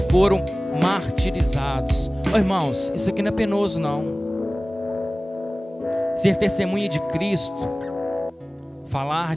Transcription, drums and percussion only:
0.10 kick loud
0.10 closed hi-hat medium
0.47 closed hi-hat medium
0.82 snare loud
0.82 closed hi-hat medium
1.18 kick medium
1.18 closed hi-hat medium
1.40 kick medium
1.53 closed hi-hat medium
1.89 kick medium
1.89 closed hi-hat medium
2.24 snare loud
2.24 closed hi-hat medium
2.60 open hi-hat soft

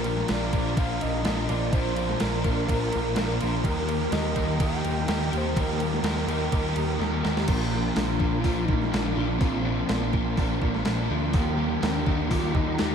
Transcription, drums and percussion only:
0.04 crash medium
0.17 snare soft
0.28 snare loud
0.28 crash medium
0.53 kick medium
0.53 crash medium
0.77 kick loud
0.77 crash medium
1.01 crash medium
1.25 snare loud
1.25 crash medium
1.37 snare soft
1.49 crash medium
1.73 kick loud
1.73 crash medium
1.96 crash medium
2.09 snare soft
2.20 snare loud
2.20 crash medium
2.44 kick medium
2.44 crash medium
2.69 kick loud
2.69 crash medium
2.93 crash medium
3.16 snare loud
3.16 crash medium
3.41 crash medium
3.64 kick loud
3.64 crash medium
3.89 crash medium
4.12 snare loud
4.12 crash medium
4.36 kick medium
4.36 crash medium
4.60 kick loud
4.60 crash loud
4.85 crash medium
5.08 snare loud
5.08 crash medium
5.33 crash medium
5.56 kick loud
5.56 crash medium
5.80 crash medium
5.92 snare soft
6.04 snare loud
6.04 crash medium
6.29 crash medium
6.52 kick loud
6.52 crash medium
6.76 crash medium
7.02 snare medium
7.25 snare medium
7.37 snare medium
7.48 kick loud
7.48 open hi-hat medium
7.48 crash loud
7.96 snare loud
7.96 open hi-hat medium
8.20 kick medium
8.44 kick loud
8.44 open hi-hat medium
8.68 kick medium
8.82 snare soft
8.94 snare loud
8.94 open hi-hat medium
9.06 snare soft
9.41 kick loud
9.41 open hi-hat medium
9.89 snare loud
9.89 open hi-hat medium
10.13 kick medium
10.37 kick loud
10.37 open hi-hat medium
10.62 kick medium
10.74 snare soft
10.85 snare loud
10.85 open hi-hat medium
10.98 snare soft
11.33 kick loud
11.33 open hi-hat medium
11.83 snare loud
11.83 open hi-hat medium
12.07 kick medium
12.31 kick medium
12.31 open hi-hat medium
12.55 kick medium
12.79 snare loud
12.79 open hi-hat medium

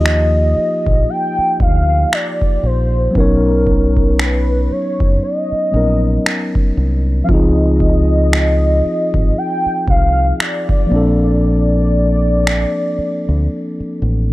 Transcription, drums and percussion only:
0.06 finger snap loud
0.87 kick medium
1.60 kick medium
2.13 finger snap loud
2.42 kick medium
3.15 kick loud
3.67 kick medium
3.97 kick medium
4.19 finger snap loud
5.00 kick medium
6.26 finger snap loud
6.55 kick medium
7.29 kick loud
7.80 kick medium
8.33 finger snap loud
9.14 kick medium
9.88 kick medium
10.40 finger snap loud
10.69 kick medium
12.47 finger snap loud

